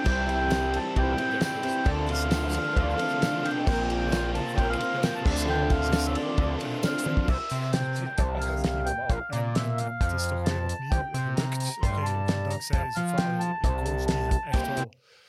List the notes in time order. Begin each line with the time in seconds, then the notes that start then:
Already playing: G5
0.05 C2 C3 E3 G3 C4 E4 G4, kick, crash
0.26 C4 E4 G4, ride
0.31 G3
0.50 E3 G3 C4 E4 G4, snare, ride, tambourine
0.73 C3 E3 G3 C4 E4 A5, ride
0.96 C2 E3 G3 C4 E4 G5, kick, ride
1.17 C3 E3 G3 C4 E4 G4, ride
1.40 E3 G3 C4 E4 G4 G5, snare, ride, tambourine
1.62 G3 C4 E4 G4, ride
1.85 D2 D3 F3 A3 C4 D4 F4 A4 A5, kick, ride
2.07 A3 C4 D4 F4 A4, ride
2.11 F5
2.28 D3 F3 A3 C4 A4, snare, ride, tambourine
2.33 D4 F4
2.54 D3 A3 D4 F4, ride
2.76 D2 D3 A3 D4 F4, kick, ride
2.98 A3 C4 D4 F4 A4, ride
3.02 D3
3.20 D3 F3 A3 C4 D4 F4 A4, snare, ride, tambourine
3.42 A3 C4 D4 F4 A4 G5, ride
3.66 A#1 A#2 F3 A#3 C4 F4 A#4, kick, crash
3.88 A#3 C4 F4 A#4, ride
4.12 F3 A#3 C4 F4 A#4, snare, ride, tambourine
4.34 A#2 F3 A#3 C4 F4 A5, ride
4.56 A#1 F3 A#3 C4 F4 G5, kick, ride
4.69 F5
4.79 A#2 F3 A#3 C4 F4 A#4, ride
5.02 F3 A#3 C4 F4 A#4 G5, snare, ride, tambourine
5.15 A5
5.25 D2 D3 A3 C4 D4 F4 A4, kick, crash
5.48 D3 F3 A3 C4 D4 F4 A4 G5
5.70 A3 C4 D4 F4 A4 F5, kick, ride
5.92 D3 F3 A3 C4 D4 F4 A4, snare, ride, tambourine
6.05 E5
6.15 D3 A3 D4 F4 D5, ride
6.38 D2 D3 A3 D4 F4, kick, ride
6.58 C4 D4 F4 A4, ride
6.62 D3 A3
6.82 D3 F3 A3 C4 D4 A4 F5, snare, ride, tambourine
6.86 F4
7.05 A3 C4 D4 F4 A4, high tom
7.17 kick
7.22 F5
7.28 C2 E5, kick, crash
7.50 C3, closed hi-hat
7.72 G5, snare, closed hi-hat
7.96 closed hi-hat
8.18 C2 A5, kick, closed hi-hat
8.39 F5, closed hi-hat
8.64 snare, closed hi-hat
8.85 G5, closed hi-hat
9.08 A#1 F5, kick, closed hi-hat
9.31 A#2 D5, closed hi-hat
9.55 E5, snare, closed hi-hat
9.77 F5, closed hi-hat
10.01 F2, kick, closed hi-hat
10.24 closed hi-hat
10.44 A5, snare, closed hi-hat
10.69 closed hi-hat
10.91 C2 G5, kick, closed hi-hat
11.14 C3, closed hi-hat
11.36 A#5, snare, closed hi-hat
11.60 closed hi-hat
11.82 G2 C6, kick, closed hi-hat
12.03 A5, closed hi-hat
12.28 snare, closed hi-hat
12.50 A#5, closed hi-hat
12.73 F2 A5, kick, closed hi-hat
12.95 F3 F5, closed hi-hat
13.17 G5, snare, closed hi-hat
13.39 A5, closed hi-hat
13.64 C2, kick, closed hi-hat
13.86 closed hi-hat
14.06 A5, snare, closed hi-hat
14.31 kick, closed hi-hat
14.52 C2 C3 G3 A#3 G5, kick, closed hi-hat
14.56 E4 G4
14.76 C3 A#3 E4 G4, closed hi-hat